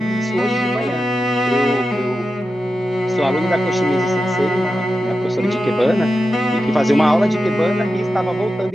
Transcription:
Already playing: B2 A3
0.38 B3
0.80 C#4
0.87 B3
1.91 G#3
2.41 F#3
5.34 G#3
5.82 A3
6.33 B3
6.59 A3
7.34 G#3
7.85 F#3

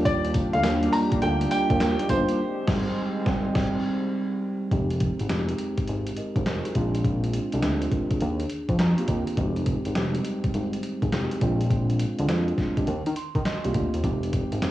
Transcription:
Already playing: D#2 D#3 G3 A#3 D4 F4 G4
0.05 D5, kick, closed hi-hat, tambourine
0.25 closed hi-hat
0.34 kick, closed hi-hat, tambourine
0.53 D2 F5, closed hi-hat
0.64 D#2, snare, clap, closed hi-hat, tambourine
0.83 G3 A#3 D4 F4, closed hi-hat
0.93 A#5, open hi-hat, tambourine
1.12 kick, closed hi-hat
1.22 D2 G5, closed hi-hat
1.41 closed hi-hat
1.51 G3 A#3 D4 F4 G5, closed hi-hat, tambourine
1.70 D#2, kick, closed hi-hat
1.80 D#2, snare, clap, closed hi-hat, tambourine
1.99 closed hi-hat
2.09 G1 G3 A#3 D4 F4 C5, kick, closed hi-hat, tambourine
2.29 closed hi-hat
2.39 G#3 C4
2.67 G#1 G3 C4 D#4, kick, snare, crash
3.26 G#1 G3 C4, kick, snare
3.55 G#1 G3 C4, kick, snare, crash
4.72 F1 G#3 C4 D#4 G4, kick, closed hi-hat
4.91 closed hi-hat
5.00 kick, closed hi-hat
5.20 G#1, closed hi-hat
5.29 F1 G#3 C4 D#4 G4, snare, clap, closed hi-hat
5.49 closed hi-hat
5.59 closed hi-hat
5.78 kick, closed hi-hat
5.88 G#1, closed hi-hat
6.07 closed hi-hat
6.17 A#4 D#5, closed hi-hat
6.36 G#1 G4 C5, kick, closed hi-hat
6.46 F1 F4 A#4, snare, clap, closed hi-hat
6.65 D#4 G#4, closed hi-hat
6.75 A#1 G#3 C4 D4 F4, kick, closed hi-hat
6.95 closed hi-hat
7.04 kick, closed hi-hat
7.24 closed hi-hat
7.33 closed hi-hat
7.52 C2 G#3 C4 D4 G4, closed hi-hat
7.62 D2, snare, clap, closed hi-hat
7.82 C4 F4, closed hi-hat
7.92 F4 A#4, kick, closed hi-hat
8.11 D4 G#4, kick, closed hi-hat
8.21 D#2, closed hi-hat
8.40 closed hi-hat
8.50 closed hi-hat
8.69 F2, kick, closed hi-hat
8.79 F2 A#5, snare, clap, closed hi-hat
8.98 A#3 C4 F4 G4, closed hi-hat
9.08 D#2, kick, closed hi-hat
9.27 closed hi-hat
9.37 F1 G#3 C4 D#4 F#4, kick, closed hi-hat
9.45 G4
9.56 closed hi-hat
9.66 kick, closed hi-hat
9.85 G#1, closed hi-hat
9.95 F1 G3 C4 D#4 G4, snare, clap, closed hi-hat
10.02 G#3
10.15 closed hi-hat
10.25 closed hi-hat
10.44 kick, closed hi-hat
10.54 G#1, closed hi-hat
10.73 closed hi-hat
10.83 closed hi-hat
11.02 G#1, kick, closed hi-hat
11.12 F1 G#3 C4 D#4 G4, snare, clap, closed hi-hat
11.31 closed hi-hat
11.41 A#1 G#3 C4 D4 F4, kick, closed hi-hat
11.61 closed hi-hat
11.71 kick, closed hi-hat
11.90 closed hi-hat
12.00 closed hi-hat
12.19 D2 G#3 C4 D4 F4, closed hi-hat
12.29 F2, snare, clap, closed hi-hat
12.48 closed hi-hat
12.58 kick, snare, closed hi-hat
12.77 G#3 C4 D4 G4, kick, closed hi-hat
12.87 D#2, closed hi-hat
13.06 D#3, closed hi-hat
13.16 C6, closed hi-hat
13.35 D#3, kick, closed hi-hat
13.45 D#5, snare, clap, closed hi-hat
13.64 C2 A#3 C4 F4 G4, closed hi-hat
13.74 D2, kick, closed hi-hat
13.94 D#2, closed hi-hat
14.04 F1 G#3 C4 D#4 G4, kick, closed hi-hat
14.23 closed hi-hat
14.33 kick, closed hi-hat
14.52 G#1, closed hi-hat
14.62 F1 G#3 C4 D#4 G4, snare, clap, closed hi-hat

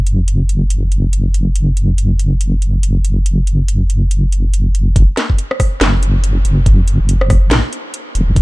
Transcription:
Already playing: F#1
0.07 closed hi-hat
0.28 closed hi-hat
0.49 closed hi-hat
0.70 closed hi-hat
0.92 closed hi-hat
1.13 closed hi-hat
1.34 closed hi-hat
1.56 closed hi-hat
1.77 closed hi-hat
1.98 closed hi-hat
2.19 closed hi-hat
2.41 closed hi-hat
2.62 closed hi-hat
2.83 closed hi-hat
3.05 closed hi-hat
3.26 closed hi-hat
3.47 closed hi-hat
3.68 closed hi-hat
3.90 closed hi-hat
4.11 closed hi-hat
4.32 closed hi-hat
4.54 closed hi-hat
4.75 closed hi-hat
4.96 F#1, kick, closed hi-hat
5.17 snare, closed hi-hat
5.30 kick
5.39 closed hi-hat
5.51 cross-stick
5.60 kick, cross-stick, open hi-hat
5.81 F#1, snare, closed hi-hat
6.03 closed hi-hat
6.24 closed hi-hat
6.45 F#1, closed hi-hat
6.66 kick, closed hi-hat
6.88 closed hi-hat
7.00 F#1
7.09 closed hi-hat
7.21 cross-stick
7.30 kick, cross-stick, open hi-hat
7.51 A1, snare, closed hi-hat
7.73 closed hi-hat
7.94 closed hi-hat
8.15 E1, closed hi-hat
8.28 F#1
8.36 F#1, kick, closed hi-hat

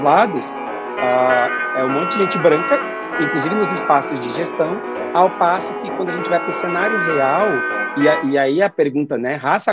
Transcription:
0.04 B1 E2 B2 E3 G#3 B3 C#4 G#4
0.23 E2 B2 B3 C#4 G#4, muted upright bass stroke
0.35 C#2 E2 C#3 G#3 B3 C#4 G#4
0.54 D2 E2 B2 B3 C#4 G#4
0.66 B1 B2 F#3 G#3 B3 D#4 F#4
0.85 B2 F#3 B3 D#4 F#4, muted upright bass stroke
0.96 D#2 B2 G#3 B3 D#4 F#4
1.15 B2 F#3 G#3 B3 D#4 F#4, muted upright bass stroke
1.27 F#2 B2 F#3 G#3 B3 D#4 F#4
1.46 B2 F#3 B3 D#4 F#4, muted upright bass stroke
1.57 G#2 B2 G#3 B3 D#4 F#4
1.77 G#1 B2 F#3 B3 D#4 F#4
1.88 A1 A2 E3 F#3 A3 C#4 F#4
2.08 A2 E3 F#3 A3 C#4 F#4, muted upright bass stroke
2.19 C#2 A2 F#3 A3 C#4 F#4
2.39 A2 E3 F#3 A3 B3 C#4 F#4, muted upright bass stroke
2.50 E2 A2 E3 F#3 A3 C#4 F#4
2.69 A2 E3 F#3 A3 C#4 F#4, muted upright bass stroke
2.80 F#2 A2 F#3 A3 C#4 F#4
3.00 F#2 A2 E3 F#3 A3 C#4 F#4
3.11 E1 E2 B2 E3 G#3 B3 C#4 G#4
3.31 E2 B2 B3 C#4 G#4, muted upright bass stroke
3.42 G#1 E2 C#3 G#3 B3 C#4 G#4
3.61 E2 B2 B3 C#4 G#4, muted upright bass stroke
3.72 A1 A2 E3 F#3 A3 C#4 F#4
3.91 A2 E3 F#3 A3 C#4 F#4, muted upright bass stroke
4.02 F#2 A2 F#3 A3 C#4 F#4
4.22 F#2 A2 E3 F#3 A3 C#4 F#4
4.33 B1 B2 F#3 G#3 B3 D#4 F#4
4.52 B2 F#3 B3 D#4 F#4, muted upright bass stroke
4.64 D#2 B2 G#3 B3 D#4 F#4
4.84 B2 F#3 B3 D#4 F#4, muted upright bass stroke
4.94 F#2 B2 F#3 G#3 B3 D#4 F#4
5.14 B2 F#3 B3 D#4 F#4, muted upright bass stroke
5.25 G#2 B2 G#3 B3 D#4 F#4
5.44 D#2 B2 F#3 B3 D#4 F#4
5.56 E1 E2 B2 E3 G#3 B3 C#4 G#4
5.76 B3 C#4 G#4, muted upright bass stroke
5.87 G#1 E2 C#3 G#3 B3 C#4 G#4
6.06 E2 B2 B3 C#4 G#4, muted upright bass stroke
6.17 A1 A2 E3 F#3 A3 C#4 F#4
6.35 F#3 A3 C#4 F#4, muted upright bass stroke
6.46 A#1 A2 F#3 A3 C#4 F#4
6.66 A2 E3 F#3 A3 C#4 F#4, muted upright bass stroke
6.77 B1 B2 F#3 G#3 B3 D#4 F#4
6.96 B3 D#4 F#4, muted upright bass stroke
7.08 D#2 B2 G#3 B3 C#4 D#4 F#4
7.27 B2 F#3 B3 D#4 F#4, muted upright bass stroke
7.38 F#2 B2 F#3 G#3 B3 D#4 F#4
7.58 B3 D#4 F#4, muted upright bass stroke
7.69 G#2 B2 G#3 B3 D#4 F#4
7.89 B2 F#3 B3 D#4 F#4, muted upright bass stroke
8.00 E1 E3 G#3 B3 C#4 E4 G#4 B4

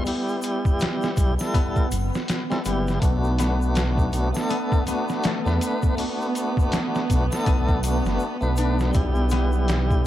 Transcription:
Already playing: A3 B3
0.04 G3 E4, open hi-hat, shaker
0.08 G4
0.28 shaker
0.42 closed hi-hat, shaker
0.65 kick, shaker
0.80 snare, closed hi-hat, shaker
1.02 snare, shaker
1.17 B1, kick, closed hi-hat, shaker
1.38 G3 E4 A4, snare, triangle, shaker
1.54 B3, kick, closed hi-hat, shaker
1.76 kick, shaker
1.91 F#1, closed hi-hat, triangle, shaker
2.14 snare, shaker
2.28 snare, closed hi-hat, shaker
2.50 G3 C4 E4 A4, snare, shaker
2.65 F#1 G3 B3 E4 G4, closed hi-hat, shaker
2.87 snare, shaker
3.00 B1 A3 B3 D4, kick, closed hi-hat, shaker
3.05 F#4
3.24 shaker
3.38 B3, snare, closed hi-hat, shaker
3.62 shaker
3.75 snare, closed hi-hat, shaker
3.98 kick, shaker
4.13 B1, closed hi-hat, shaker
4.33 A3 B3 D4 A4, snare, triangle, shaker
4.49 B3, closed hi-hat, shaker
4.72 kick, shaker
4.86 A3 B3 D4 F#4, closed hi-hat, shaker
5.08 snare, shaker
5.23 A3, snare, closed hi-hat, shaker
5.44 E2 A3 B3 D4 B4, snare, shaker
5.61 closed hi-hat, shaker
5.83 kick, shaker
5.95 A3 B3 D4, open hi-hat, shaker
6.00 F#4
6.21 shaker
6.35 closed hi-hat, shaker
6.57 kick, shaker
6.72 snare, closed hi-hat, shaker
6.95 snare, shaker
7.10 B1, kick, closed hi-hat, shaker
7.30 A3 B3 D4 A4, snare, triangle, shaker
7.46 B1 B3, kick, closed hi-hat, shaker
7.68 kick, shaker
7.82 A3 B3 D4 F#4, closed hi-hat, triangle, shaker
8.04 F#1, snare, shaker
8.19 shaker
8.41 B1 A3 B3 D4 B4, shaker
8.57 D4, closed hi-hat, shaker
8.79 snare, shaker
8.91 B1 G3 E4, kick, closed hi-hat, shaker
8.96 G4
9.15 shaker
9.30 B3, snare, closed hi-hat, shaker
9.52 shaker
9.68 snare, closed hi-hat, shaker
9.91 kick, shaker

